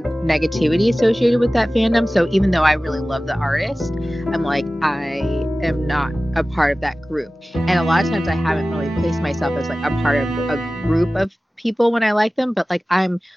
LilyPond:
<<
  \new Staff \with { instrumentName = "Upright piano" } { \time 4/4 \key b \phrygian \tempo 4 = 64 <e' c''>4 <e' c''>4 <a' d''>4 <c' a'>4 | <e' b'>8 <g e'>4 <fis dis'>4. r4 | \key e \minor r1 | }
  \new Staff \with { instrumentName = "Upright piano" } { \time 4/4 \key b \phrygian r8 <b, c a>4. r2 | <e fis b>8 r4. <dis fis b>4. r8 | \key e \minor e8 e'8 g'8 e'8 b'8 e'8 b'8 e'8 | }
  \new Staff \with { instrumentName = "Cello section" } { \time 4/4 \key b \phrygian r1 | r1 | \key e \minor b4 a4 b2 | }
  \new Staff \with { instrumentName = "Double bass" } { \clef bass \time 4/4 \key b \phrygian c,4. c,4 c,4 a,,8 | b,,4. b,,8 b,,8 b,,4 r8 | \key e \minor e,8. e,8. e,4 a,,4 a,,8 | }
>>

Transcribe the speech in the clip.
negativity associated with that fandom. So even though I really love the artist, I'm like I am not a part of that group. And a lot of times I haven't really placed myself as like a part of a group of people when I like them, but like I'm